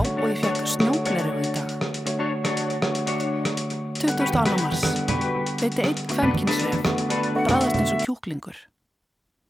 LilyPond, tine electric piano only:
\new Staff \with { instrumentName = "Tine electric piano" } { \time 4/4 \key d \major \tempo 4 = 119 <d a fis' cis''>4. <d a fis' cis''>2~ <d a fis' cis''>8 | <d a fis' cis''>4. <d a fis' cis''>2~ <d a fis' cis''>8 | <d g b fis''>4. <d g b fis''>2~ <d g b fis''>8 | <d a b fis'>4. <d a b fis'>4 <d a b fis'>16 <d a b fis'>4~ <d a b fis'>16 | }